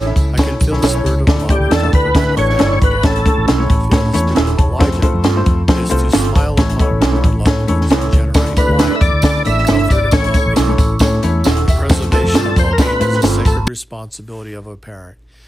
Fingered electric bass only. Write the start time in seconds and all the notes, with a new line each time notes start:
Already playing: A1
0.16 C#2
0.61 B1
0.82 B1
1.04 C#2
1.27 D2
1.60 D2
1.71 E2
1.93 D2
2.15 D3
2.37 A1
2.60 G1
2.82 G#1
3.04 A1
3.38 A1
3.48 B1
3.70 A1
3.91 A2
4.14 E2
4.37 D#1
4.59 E1
4.81 F2
5.14 F2
5.26 G2
5.46 F2
5.68 F3
5.91 C2
6.14 G1
6.35 G#1
6.57 A1
6.91 A1
7.02 B1
7.24 A1
7.46 A2
7.68 E2
7.91 C2
8.13 C#2
8.35 D2
8.69 D2
9.01 E2
9.13 D2
9.23 D3
9.46 A1
9.68 G1
9.90 G#1
10.12 A1
10.46 A1
10.57 B1
10.79 A1
11.00 A2
11.24 E2
11.46 D#1
11.68 E1
11.90 F2
12.23 F2
12.34 G2
12.56 F2
12.89 muted fingered electric bass stroke
13.01 A2
13.23 G1
13.45 G#1